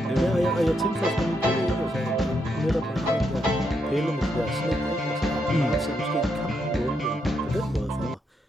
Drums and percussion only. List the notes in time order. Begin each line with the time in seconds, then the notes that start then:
0.03 closed hi-hat
0.16 kick, snare, clap, closed hi-hat, muted conga
0.28 high conga, low conga
0.40 open hi-hat, muted conga, low conga
0.54 snare, closed hi-hat, high conga
0.67 kick, closed hi-hat
0.92 open hi-hat, muted conga
1.05 closed hi-hat
1.18 kick, snare, clap, closed hi-hat, high conga
1.42 open hi-hat, muted conga, high conga, low conga
1.56 closed hi-hat
1.68 kick, closed hi-hat
1.94 open hi-hat, muted conga, high conga
2.06 closed hi-hat
2.18 kick, snare, clap, closed hi-hat
2.32 high conga, low conga
2.44 open hi-hat, muted conga, low conga
2.57 snare, closed hi-hat, high conga
2.69 kick, snare
2.96 snare, muted conga, high conga
3.20 kick, snare, muted conga, high conga
3.34 snare
3.46 snare, muted conga, high conga, low conga
3.59 snare
3.71 kick, closed hi-hat, muted conga
3.96 open hi-hat, high conga
4.08 closed hi-hat
4.21 kick, snare, clap, closed hi-hat
4.34 high conga
4.46 open hi-hat, muted conga, low conga
4.59 snare, closed hi-hat, high conga
4.71 kick, closed hi-hat
4.97 open hi-hat, high conga
5.09 closed hi-hat
5.22 kick, snare, clap, closed hi-hat, muted conga, high conga
5.46 open hi-hat, high conga, low conga
5.60 closed hi-hat
5.73 kick, closed hi-hat, muted conga
5.98 open hi-hat, high conga
6.10 closed hi-hat
6.22 kick, snare, clap, closed hi-hat
6.36 high conga
6.47 open hi-hat, muted conga, low conga
6.61 closed hi-hat, high conga
6.74 kick, closed hi-hat
6.98 open hi-hat, high conga
7.12 closed hi-hat
7.23 kick, snare, clap, closed hi-hat, muted conga, high conga
7.49 open hi-hat, muted conga, high conga, low conga
7.63 closed hi-hat
7.75 kick, closed hi-hat
7.99 open hi-hat, muted conga, high conga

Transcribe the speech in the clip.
Øhm, Ja, og jeg, og jeg tænkte faktisk nemlig på det, ikke? Altså, at, at netop når jeg har det der pille med det der sne, ikke? Altså, at Mm. marts er måske kampmåneden på den måde for mig.